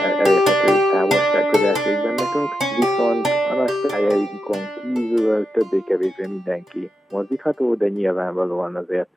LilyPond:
\new Staff \with { instrumentName = "Cuban tres" } { \time 4/4 \key g \dorian \tempo 4 = 140 d'8 g'8 d'8 g'4 d'4 a'8 | d'4 f'4 cis'8 g'4 d'8~ | d'8 g'8 d'8 g'4 d'4 a'8 | d'4 f'4 cis'8 g'4 d'8~ |
d'8 g'8 d'8 g'4 d'4 g'8 | }